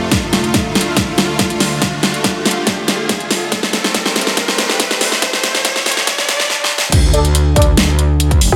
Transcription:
Already playing: supersaw synth A3 F4, riser
0.11 supersaw synth D2 D3, kick, snare, closed hi-hat
0.33 snare, closed hi-hat
0.44 closed hi-hat
0.54 kick, snare, closed hi-hat
0.75 snare, closed hi-hat
0.81 closed hi-hat
0.97 kick, snare, closed hi-hat
1.18 snare, closed hi-hat
1.39 kick, snare, closed hi-hat
1.50 closed hi-hat
1.60 snare, open hi-hat
1.82 kick, snare, closed hi-hat
2.03 snare, closed hi-hat
2.14 closed hi-hat
2.24 kick, snare, closed hi-hat
2.45 snare, open hi-hat
2.51 closed hi-hat
2.67 kick, snare, closed hi-hat
2.88 snare, closed hi-hat
3.09 kick, snare, closed hi-hat
3.20 closed hi-hat
3.31 snare, open hi-hat
3.52 supersaw synth E2 G3 A3 C4, kick, snare, closed hi-hat
3.63 snare
3.73 snare, closed hi-hat
3.84 snare, closed hi-hat
3.94 kick, snare, closed hi-hat
4.06 snare
4.16 snare, closed hi-hat
4.21 closed hi-hat
4.27 snare
4.37 kick, snare, closed hi-hat
4.48 snare
4.58 snare, closed hi-hat
4.69 snare
4.80 kick, snare, closed hi-hat
4.91 snare, closed hi-hat
5.01 snare, open hi-hat
5.12 snare
5.22 supersaw synth F2 F3, kick, snare, closed hi-hat
5.33 snare
5.43 snare, closed hi-hat
5.55 snare, closed hi-hat
5.65 kick, snare, closed hi-hat
5.76 snare
5.86 snare, open hi-hat
5.92 closed hi-hat
5.97 snare
6.07 kick, snare, closed hi-hat, swell
6.18 snare
6.29 snare, closed hi-hat
6.40 snare
6.50 snare
6.64 snare
6.78 snare
6.92 wobble bass D2, kick, closed hi-hat, crash
7.14 wobble bass D2, brass ensemble D4 A4 D5, closed hi-hat
7.25 closed hi-hat
7.35 closed hi-hat
7.56 wobble bass D2, brass ensemble D4 A4 D5, kick, closed hi-hat
7.62 closed hi-hat
7.77 wobble bass D2, snare, closed hi-hat
7.99 closed hi-hat
8.20 closed hi-hat
8.31 kick, closed hi-hat
8.41 wobble bass F1, open hi-hat
8.52 wobble bass D2

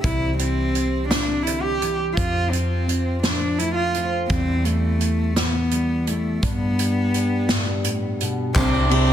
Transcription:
0.02 fingered electric bass C2, steel-string acoustic guitar C3 E3 G3 C4, cello E4, kick, closed hi-hat
0.38 cello C4, steel-string acoustic guitar E4, closed hi-hat
0.75 steel-string acoustic guitar C4, closed hi-hat
1.09 steel-string acoustic guitar C3, cello D4, snare, closed hi-hat
1.43 steel-string acoustic guitar D3, cello E4, closed hi-hat
1.62 cello G4
1.82 steel-string acoustic guitar E3, closed hi-hat
2.15 steel-string acoustic guitar F2 C4, fingered electric bass F2, cello F4, kick, closed hi-hat
2.51 cello C4, steel-string acoustic guitar F4, closed hi-hat
2.88 steel-string acoustic guitar C4, closed hi-hat
3.23 steel-string acoustic guitar F3, cello D4, snare, closed hi-hat
3.59 steel-string acoustic guitar A3, cello E4, closed hi-hat
3.75 cello F4
3.94 steel-string acoustic guitar C4, closed hi-hat
4.29 steel-string acoustic guitar E2 E3 G3 E4, fingered electric bass E2, cello C4, kick, closed hi-hat
4.65 cello A3, steel-string acoustic guitar E4, closed hi-hat
5.01 steel-string acoustic guitar E4, closed hi-hat
5.36 steel-string acoustic guitar E3, cello B3, snare, closed hi-hat
5.71 steel-string acoustic guitar G3, closed hi-hat
6.07 cello A3, steel-string acoustic guitar E4, closed hi-hat
6.43 fingered electric bass G2, steel-string acoustic guitar G2 D4, cello B3, kick, closed hi-hat
6.79 steel-string acoustic guitar G4, closed hi-hat
7.14 steel-string acoustic guitar D4, closed hi-hat
7.49 steel-string acoustic guitar G2, snare, closed hi-hat
7.84 steel-string acoustic guitar A2, closed hi-hat
8.21 steel-string acoustic guitar B2, closed hi-hat
8.55 fingered electric bass C2, upright piano C2 C3 G3 C4 D4 E4 C5, twelve-string acoustic guitar C3 E3 G3 D4 E4 C5, trombone C3, cello C4, mandolin D4, kick, clap, ride, tambourine
8.73 twelve-string acoustic guitar G3 D4 E4 C5, tambourine
8.89 trombone C3, twelve-string acoustic guitar G3 D4 E4, cello C4, clap, ride
8.94 twelve-string acoustic guitar C5
9.07 clap

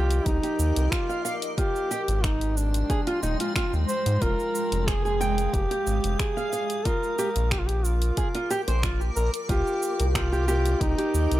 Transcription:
Already playing: analog synth bass C2, singing bowl F3 F4, duduk F4, nylon-string guitar G4, ambient pad A#4 D#5 D6
0.11 closed hi-hat, cabasa
0.25 analog synth bass C2, duduk D#4, kick, closed hi-hat, cabasa
0.43 nylon-string guitar G4, closed hi-hat, cabasa
0.59 analog synth bass D#2, cabasa
0.76 analog synth bass C2, closed hi-hat, cabasa
0.92 duduk F4, finger snap, kick, closed hi-hat, cabasa
1.09 nylon-string guitar F5, cabasa
1.25 nylon-string guitar F5, cabasa
1.42 closed hi-hat, cabasa
1.58 ambient pad G#3 G5 C6, nylon-string guitar F4, duduk G4, kick, closed hi-hat, cabasa
1.76 cabasa
1.91 nylon-string guitar G4, cabasa
2.08 analog synth bass G#1, closed hi-hat, cabasa
2.24 duduk D#4, finger snap, kick, closed hi-hat, cabasa
2.41 closed hi-hat, cabasa
2.57 duduk D4, cabasa
2.74 closed hi-hat, cabasa
2.90 nylon-string guitar G#4, kick, closed hi-hat, cabasa
3.07 nylon-string guitar F4, closed hi-hat, cabasa
3.23 analog synth bass D#1, nylon-string guitar D#4, cabasa
3.40 nylon-string guitar F4, closed hi-hat, cabasa
3.56 nylon-string guitar F4, finger snap, kick, closed hi-hat, cabasa
3.73 analog synth bass D#2, cabasa
3.88 duduk C5, cabasa
4.06 analog synth bass G#2, closed hi-hat, cabasa
4.21 analog synth bass F1, nylon-string guitar F4, duduk A#4, ambient pad F5 D#6, kick, closed hi-hat, cabasa
4.40 cabasa
4.55 cabasa
4.72 analog synth bass F1, closed hi-hat, cabasa
4.88 nylon-string guitar G#4, duduk G#4, finger snap, kick, closed hi-hat, cabasa
5.05 nylon-string guitar G#4, cabasa
5.21 nylon-string guitar G5, cabasa
5.38 closed hi-hat, cabasa
5.54 analog synth bass F1, duduk G4, kick, closed hi-hat, cabasa
5.71 nylon-string guitar G4, closed hi-hat, cabasa
5.87 analog synth bass G#1, cabasa
6.04 analog synth bass F1, closed hi-hat, cabasa
6.19 duduk G#4, finger snap, kick, closed hi-hat, cabasa
6.37 nylon-string guitar F5, cabasa
6.53 nylon-string guitar F5, cabasa
6.70 closed hi-hat, cabasa
6.85 nylon-string guitar F4, duduk A#4, ambient pad A#4 D6, kick, closed hi-hat, cabasa
7.03 cabasa
7.19 nylon-string guitar G4, cabasa
7.36 analog synth bass A#1, closed hi-hat, cabasa
7.51 duduk G4, finger snap, kick, closed hi-hat, cabasa
7.59 duduk F4
7.67 duduk G4, closed hi-hat, cabasa
7.85 duduk F4, cabasa
8.02 closed hi-hat, cabasa
8.17 nylon-string guitar G#4, kick, closed hi-hat, cabasa
8.35 nylon-string guitar F4, closed hi-hat, cabasa
8.50 nylon-string guitar G4, cabasa
8.68 analog synth bass A#1, nylon-string guitar C5, closed hi-hat, cabasa
8.83 nylon-string guitar F4, finger snap, kick, closed hi-hat, cabasa
9.01 cabasa
9.16 analog synth bass A#1, duduk A#4, cabasa
9.34 closed hi-hat, cabasa
9.49 analog synth bass C2, nylon-string guitar F4, duduk G4, ambient pad D#5, kick, closed hi-hat, cabasa
9.67 cabasa
9.83 cabasa
10.00 analog synth bass C2, closed hi-hat, cabasa
10.09 duduk G4
10.15 duduk F4, nylon-string guitar G4, finger snap, kick, closed hi-hat, cabasa
10.32 nylon-string guitar G4, cabasa
10.48 nylon-string guitar G4, cabasa
10.66 closed hi-hat, cabasa
10.81 analog synth bass C2, duduk D#4, kick, closed hi-hat, cabasa
10.98 nylon-string guitar G4, closed hi-hat, cabasa
11.14 analog synth bass D#2, cabasa
11.31 analog synth bass C2, closed hi-hat, cabasa

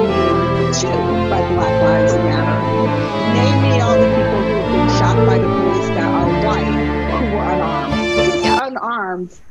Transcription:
0.06 double bass section E1, cello section E2, viola section E3, violin section C4 E5, flute G4
0.32 viola section G3, violin section E4 C5
0.58 viola section E3, violin section C4 E5, flute G4
0.83 double bass section F1, cello section F2, viola section F3, violin section C4 A4, flute F4
1.09 viola section A3, violin section F4 C5
1.34 viola section F3, violin section C4 A4
1.59 double bass section A1, cello section A2, viola section A3, violin section C4 A4, flute C5
1.85 viola section E3, violin section A3 C5
2.10 viola section A3, violin section C4 A4, flute F4
2.34 viola section E3, violin section A3 C5, flute E4
2.60 viola section A3, violin section C4 A4
2.85 viola section E3, violin section A3 C5, flute D4
3.10 double bass section G#1, cello section G#2, viola section G#3, violin section E4 G#4, flute C#5
3.35 viola section E3, violin section G#4 B4
3.60 viola section G#3, violin section E4 G#4, flute C#5
3.86 double bass section A1, cello section A2, viola section A3, violin section E4 C5, flute C5
4.11 viola section E3, violin section C4 A4
4.37 viola section A3, violin section E4 C5
4.63 double bass section A#1, cello section A#2, viola section A#3, flute D4, violin section D4 A#4
4.89 viola section G3, violin section A#3 G4
5.15 viola section A#3, violin section D4 A#4, flute A4
5.42 double bass section A1, cello section A2, viola section G3, violin section C#4 G4, flute G4
5.69 viola section A3, violin section E4
5.97 viola section G3, violin section C#4 G4, flute E4
6.24 double bass section D2, cello section D3, viola section F3, flute D4, violin section D4 A4
6.52 viola section A3, violin section F4
6.80 viola section F3, violin section D4 A4
7.09 viola section A3, violin section E4 F4
7.36 viola section F3, violin section D4
7.64 viola section A3, violin section E4 F4
7.91 cello section D2, double bass section D2, viola section A3 F4, french horn section F4, violin section A4 D5
8.17 cello section D2, double bass section D2, viola section A3 F4, violin section A4 D5
8.43 cello section D2, double bass section D2, viola section A3 F4, violin section A4 D5 A5

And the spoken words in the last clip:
mean too by Black Lives Mattering. Name me all the people who have been shot by the police that are white who were unarmed, just yeah. unarmed